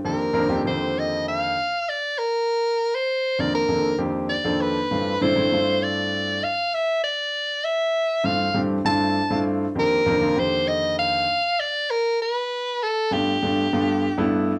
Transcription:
<<
  \new Staff \with { instrumentName = "Soprano saxophone" } { \time 4/4 \key f \lydian \tempo 4 = 99 bes'4 c''8 ees''8 f''4 d''8 bes'8~ | bes'8. c''8. d''16 bes'8. r8 d''8 b'8~ | b'8 c''4 d''4 f''8 e''8 d''8~ | d''8 e''4 f''8 r8 a''4 r8 |
bes'4 c''8 ees''8 f''4 d''8 bes'8 | b'4 a'8 g'2 r8 | }
  \new Staff \with { instrumentName = "Grand piano" } { \time 4/4 \key f \lydian <f, ees bes c' d' g'>16 r16 <f, ees bes c' d' bes'>16 <f, ees bes c' d' g'>16 <f, d ees bes c' g'>4. r4. | r4. <f, ees bes c' d' bes'>16 r16 <f, ees bes c' d' a'>16 r16 <f, ees bes c' d' g'>8 r16 <f, ees bes c' d' a'>8 r16 | <g, e a c' d' f'>16 r16 <g, e a c' d' e'>16 <g, e a c' d' e'>16 <g, a c' d' e' f'>4. r4. | r4. <g, e a c' d' f'>16 r16 <g, e a c' d' g'>16 r16 <g, a c' d' e' f'>8 r16 <g, a c' d' e' f'>8 r16 |
<f, ees bes c' d' g'>16 r16 <f, ees bes c' d' bes'>16 <f, ees bes c' d' f'>16 <f, d ees bes c' g'>4. r4. | r4. <g, a b d' f'>16 r16 <g, a b d' f'>16 r16 <g, a b d' f'>8 r16 <g, a b d' e'>8 r16 | }
>>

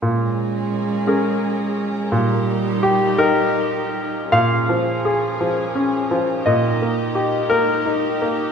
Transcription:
<<
  \new Staff \with { instrumentName = "String section" } { \time 6/8 \key bes \dorian \tempo 4. = 57 << { bes'2.~ | bes'2. | bes'2.~ | bes'2. | } \\ { <des' aes'>2. | <ees' g'>2. | <des' aes'>2. | <ees' g'>2. | } >> }
  \new Staff \with { instrumentName = "Grand piano" } { \time 6/8 \key bes \dorian r2. | r4 g'8 bes'4. | f''2. | ees''4 r8 bes'4. | }
  \new Staff \with { instrumentName = "Grand piano" } { \time 6/8 \key bes \dorian bes,4. <des' aes' bes'>4. | bes,4. <ees' g'>4. | bes,8 f8 aes'8 f8 des'8 f8 | bes,8 bes8 g'8 bes8 ees'8 bes8 | }
  \new Staff \with { instrumentName = "Cello" } { \clef bass \time 6/8 \key bes \dorian aes2. | g2~ g8 r8 | r2. | r2. | }
>>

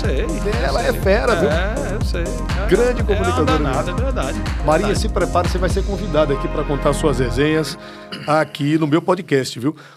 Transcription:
<<
  \new Staff \with { instrumentName = "Synth stab" } { \time 4/4 \key f \minor \tempo 4 = 122 r8 <f ees' f' aes' c'' ees''>8. <f ees' f' aes' c'' f''>16 r8 <f ees' f' aes' c'' f''>8 r16 <f ees' f' aes' c'' ees''>16 r8 <f ees' f' aes' c'' ees''>16 r16 | r8 <f c' ees' g' c'' ees''>8. <f c' ees' g' c'' f''>16 r8 <f c' ees' g' c'' f''>8 r16 <f c' ees' g' c'' ees''>16 r8 <f c' ees' g' c'' ees''>16 r16 | r8 <f c' ees' g' c'' ees''>8. <f c' ees' g' c'' f''>16 r8 <f c' ees' g' c'' f''>8 <f c' ees' g' c'' f''>16 r8 <f c' ees' g' c'' ees''>16 <ees' f' aes' c'' ees''>8~ | <ees' f' aes' c'' ees''>1~ |
<ees' f' aes' c'' ees''>1 | }
  \new Staff \with { instrumentName = "Analog synth pad" } { \time 4/4 \key f \minor <aes c' ees' f' c''>1 | <g c' ees' c'' ees''>1~ | <g c' ees' c'' ees''>2.~ <g c' ees' c'' ees''>8 <aes ees' f' c'' ees''>8~ | <aes ees' f' c'' ees''>1~ |
<aes ees' f' c'' ees''>1 | }
  \new Staff \with { instrumentName = "Detuned saw bass" } { \clef bass \time 4/4 \key f \minor r16 f,,16 f,,16 f,,16 r16 f,,16 f,,16 f,,16 r16 f,,16 f,,16 f,16 r16 ees,,16 ees,,16 ees,,16 | r16 f,,16 f,,16 f,,16 r16 f,,16 f,,16 f,,16 r16 f,16 f,16 f,16 r16 ees,,16 f,,16 f,,16 | r16 f,,16 f,,16 f,,16 r16 f,,16 f,,16 f,,16 r16 f,,16 f,,16 f,16 r16 g,,16 f,,8~ | f,,2. r4 |
r1 | }
  \new DrumStaff \with { instrumentName = "Drums" } \drummode { \time 4/4 <hh bd>16 hh16 hho16 <hc hh>16 <hc hh bd>8 hho16 hh16 <hh bd>8 hho16 hh16 <hc hh bd>8 hho16 hh16 | <hh bd>16 hh16 hho16 hh16 <hc hh bd>8 hho16 hh16 <hh bd>8 hho16 hh16 <hc hh bd>8 hho16 hh16 | <hh bd>16 hh16 hho16 <hc hh>16 <hc hh bd>16 hh16 hho16 hh16 <hh bd>16 hh16 hho16 hh16 <hc hh bd>16 hh16 <cymc bd>8 | r4 r4 r4 r4 |
r4 r4 r4 r4 | }
>>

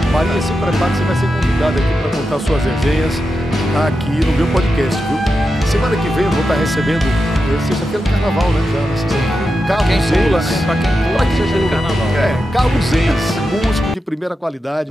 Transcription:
<<
  \new Staff \with { instrumentName = "Harmonica" } { \time 4/4 \key e \mixolydian \tempo 4 = 86 d''16 b'16 g'8 e'2 r4 | r2. g''8 g''16 e''16 | d''16 b'16 g'8 e'2 r4 | r4 gis''16 fis''16 gis''16 gis''16 fis''16 gis''16 gis''16 fis''16 gis''16 gis''16 fis''16 gis''16 |
b''2 r8 e''16 d''16 g'16 e''16 d''16 g'16 | }
  \new Staff \with { instrumentName = "Tonewheel organ" } { \time 4/4 \key e \mixolydian <b e' gis'>4 <b e' gis''>8 <b e' gis'>2 r8 | <b e' gis'>4 <b e' gis''>8 <b e' gis'>2 r8 | <a e' a'>4 <a e' a'>8 <a e' a'>2 r8 | <a e' a'>4 <a e' gis''>8 <a e' a'>2 r8 |
<b e' gis'>4 <b e' gis''>8 <b e' gis'>2 r8 | }
  \new Staff \with { instrumentName = "Overdriven electric guitar" } { \clef bass \time 4/4 \key e \mixolydian <e, b, e>4 <g, d g>8 <e, b,>8 <e, b, e>8 <a, e a>8 r8 <d a d'>8 | <e, b, e>4 <g, d g>8 <e, b,>8 <e, b, e>8 <a, e a>8 r8 <d a d'>8 | <a, e a>4 <c g c'>8 <a, e>8 <a, e a>8 <d a d'>8 r8 <g d' g'>8 | <a, e a>4 <c g c'>8 <a, e>8 <a, e a>8 <d a d'>8 <e b e'>8 <a, e a>8 |
<e, b, e>4 <g, d g>8 <e, b,>8 <e, b, e>8 <a, e a>8 r8 <d a d'>8 | }
  \new Staff \with { instrumentName = "Picked electric bass" } { \clef bass \time 4/4 \key e \mixolydian e,,4 g,,8 e,,8 e,,8 a,,8 r8 d,8 | e,,4 g,,8 e,,8 e,,8 a,,8 r8 d,8 | a,,4 c,8 a,,8 a,,8 d,8 r8 g,8 | a,,4 c,8 a,,8 a,,8 d,8 e,8 a,,8 |
e,,4 g,,8 e,,8 e,,8 a,,8 r8 d,8 | }
  \new DrumStaff \with { instrumentName = "Drums" } \drummode { \time 4/4 <hho bd>4 <hho sn>4 <hho bd>8 bd8 <hho sn>8 bd8 | <hho bd>4 <hho sn>4 <hho bd>8 bd8 <hho sn>8 bd8 | <hho bd>4 <hho sn>4 <hho bd>8 bd8 <hho sn>8 bd8 | <hho bd>4 <hho sn>4 <hho bd>8 bd8 <hho sn>8 bd8 |
<hho bd>4 <hho sn>4 <hho bd>8 bd8 <hho sn>8 bd8 | }
>>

